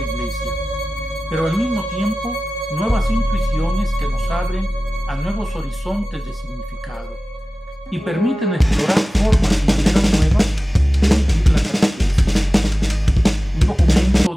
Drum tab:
CC |--------------------------------|--------------------------------|--------------------------------|--------------------------------|
RD |--------------------------------|--------------------------------|--------------------------------|--------------------------------|
SD |--------------------------------|--------------------------------|--------------------------------|--------------------------------|
BD |--------------------------------|--------------------------------|--------------------------------|--------------------------------|

CC |--------------------------------|--------------------------------|x-------------------------------|--------------------------------|
RD |--------------------------------|--------------------------------|x---x---x---x-x-x---x---x---x-x-|x-x-x---x---x---x---x---x---x---|
SD |--------------------------------|--------------------------------|--o-o-o-o---o-----o-o---o-o-o-o-|o-o-----o-------------o-o---o---|
BD |--------------------------------|--------------------------------|o---------------o---------------|----o-o---------o---------------|

CC |--------------------------------|--------------------------------|
RD |x---x---x---x-x-x---x---x---x---|x---x---x-------x---x---x---xx--|
SD |--o-o-o-o---o-----o-o---o-o---o-|--------o-------------o-o---oo--|
BD |o---------------o---------------|----o-o---------o---------------|